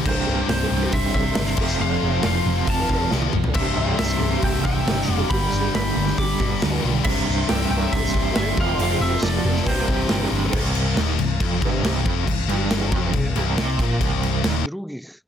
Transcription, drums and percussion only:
0.06 kick, crash
0.49 snare, open hi-hat
0.92 kick, open hi-hat
1.14 kick
1.35 snare, open hi-hat
1.57 kick, crash
2.23 snare, open hi-hat
2.67 kick, open hi-hat
2.89 kick, snare
3.11 snare
3.22 high tom
3.33 mid tom
3.44 floor tom
3.54 kick, crash
3.99 snare, open hi-hat
4.42 kick, open hi-hat
4.65 kick, snare
4.87 snare, open hi-hat
5.31 kick, open hi-hat
5.75 snare, open hi-hat
6.07 snare
6.18 kick, open hi-hat
6.40 kick, snare
6.62 snare, open hi-hat
7.04 kick, crash
7.49 snare, open hi-hat
7.93 kick, open hi-hat
8.14 kick
8.36 snare, open hi-hat
8.57 kick
8.79 open hi-hat
9.23 snare, open hi-hat
9.57 snare
9.66 kick, open hi-hat
9.88 kick
10.09 snare, open hi-hat
10.53 kick, crash
10.75 crash
10.97 snare, crash
11.19 crash
11.40 kick, crash
11.62 kick, crash
11.84 snare, crash
12.06 kick, crash
12.27 kick, crash
12.49 crash
12.71 snare, crash
12.92 kick, crash
13.13 kick, crash
13.36 crash
13.58 snare, crash
13.79 kick, crash
14.01 kick, crash
14.23 crash
14.44 snare, crash

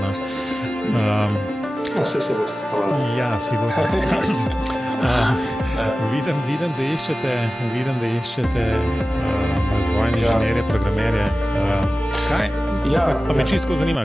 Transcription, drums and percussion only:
0.22 shaker
0.51 shaker
0.79 shaker
1.07 shaker
1.35 shaker
1.63 shaker
1.92 shaker
2.20 shaker
2.48 shaker
2.76 shaker
3.04 shaker
3.33 shaker
3.61 shaker
3.89 kick, shaker
4.17 shaker
4.46 kick, shaker
4.74 shaker
5.03 kick, shaker
5.31 shaker
5.60 kick, shaker
5.88 shaker
8.44 kick, shaker
8.72 shaker
9.00 kick, shaker
9.29 shaker
9.57 kick, shaker
9.85 shaker
10.13 kick, cross-stick, shaker
10.42 shaker
10.70 kick, shaker
10.99 shaker
11.26 kick, shaker
11.55 shaker
11.83 kick, shaker
12.11 shaker
12.40 kick, cross-stick, shaker
12.68 shaker
12.96 kick, shaker
13.24 shaker
13.52 kick, shaker
13.80 shaker

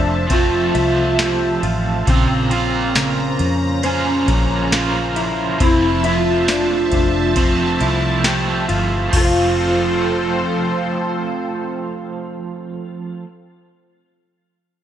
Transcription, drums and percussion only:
0.30 kick, ride
0.75 ride
1.19 snare, ride, tambourine
1.63 ride
2.07 kick, ride
2.51 ride
2.95 snare, ride, tambourine
3.39 ride
3.83 ride
4.28 kick, ride
4.72 snare, ride, tambourine
5.16 ride
5.60 kick, ride
6.04 ride
6.48 snare, ride, tambourine
6.92 kick, ride
7.36 kick, ride
7.81 ride
8.24 snare, ride, tambourine
8.69 ride
9.13 kick, crash

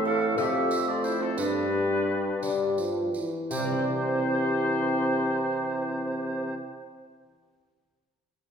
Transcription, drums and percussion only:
0.38 tambourine
0.71 tambourine
1.04 tambourine
1.38 tambourine
2.43 tambourine
2.78 tambourine
3.14 tambourine
3.51 tambourine

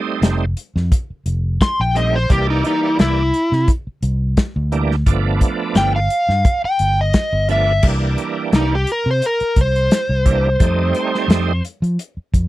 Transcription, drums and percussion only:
0.23 snare, closed hi-hat
0.57 closed hi-hat
0.77 snare
0.92 kick, closed hi-hat
1.26 closed hi-hat
1.61 kick, snare, closed hi-hat
1.96 closed hi-hat
2.30 kick, closed hi-hat
2.64 closed hi-hat
2.99 snare, closed hi-hat
3.34 closed hi-hat
3.53 snare
3.68 kick, closed hi-hat
4.03 closed hi-hat
4.37 kick, snare, closed hi-hat
4.72 closed hi-hat
4.91 snare
5.06 kick, closed hi-hat
5.41 kick, closed hi-hat
5.75 snare, closed hi-hat
6.10 closed hi-hat
6.30 snare
6.45 kick, closed hi-hat
6.79 closed hi-hat
7.13 kick, snare, closed hi-hat
7.49 closed hi-hat
7.83 kick, crash
8.18 closed hi-hat
8.52 snare, closed hi-hat
8.87 closed hi-hat
9.22 closed hi-hat
9.40 closed hi-hat
9.56 kick, closed hi-hat
9.76 closed hi-hat
9.91 snare, closed hi-hat
10.26 kick, closed hi-hat
10.60 kick, closed hi-hat
10.95 closed hi-hat
11.15 snare
11.30 snare, closed hi-hat
11.65 closed hi-hat
11.84 closed hi-hat
11.99 closed hi-hat
12.34 kick, closed hi-hat

